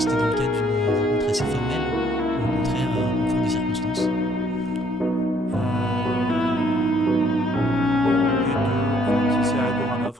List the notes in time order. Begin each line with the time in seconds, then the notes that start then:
Already playing: B1 B3 D#4 F#4
0.07 A#4
0.33 G#4
0.87 B3 D#4 F#4
1.39 C#2 F#4
1.92 A#3 E4
2.19 E4
2.44 B1 D#4
2.96 F#3 B3 D#4
3.97 F#3 B3 D#4
5.00 F#3 B3 D#4
5.53 G#1 B3
6.05 F#3 B3
6.30 E4
6.56 D#4
7.07 F#3 B3
7.54 A#1 C#4
8.04 G3 A#3 C#4
8.28 C4
8.55 G#1 B3
9.06 G#3 B3 D#4
10.05 G#3 B3 D#4